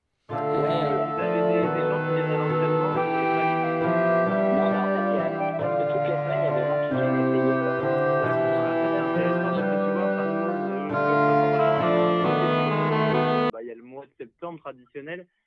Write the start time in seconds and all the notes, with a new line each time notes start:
0.29 D3 A3 F4 A4 F5
0.33 A4
0.98 E5
1.18 F3 A3 F4 A4 D5
1.22 A3 A4
1.62 D#3 B3 F#4 A4 B4
2.30 A4
2.49 B3 F#4 A4 B4
2.92 E3 B3 E4 G4 G5
2.96 E3 G4
3.64 F5
3.81 F3 B3 E4 G4
3.85 F3 B3 G4 E5
4.26 G3 B3 D4 G4 E5
4.31 G4
4.71 B3 D4 G4 D5
4.97 F4
5.18 E3 E4 E5
5.31 F5
5.40 D4 G5
5.52 E5
5.59 D3 A3 D4 F4 F5
6.29 E5
6.47 A3 D4 F4
6.52 D5
6.91 C3 C4 E4 G4
6.95 E4 G4 C5
7.61 B4
7.79 D3 C4 E4 G4
7.83 D3 G4 C5
8.22 B2 E3 E4 G4
8.27 G4 E5
8.93 D5
9.14 F3 C5
9.56 G3 B3 D4 G4
9.60 B4
10.02 D4
10.25 E4
10.48 F4
10.69 G4
10.89 D3 A3 D4 F4 F5
10.94 F4
11.59 E4 E5
11.77 F3 A3 D4 F4 D5
11.82 D4
12.21 D#3 A3 B3 F#4 B4
12.25 D#3
12.67 G#3 G#4
12.90 A3 A4
13.09 A3 B3 F#4 B4
13.14 B3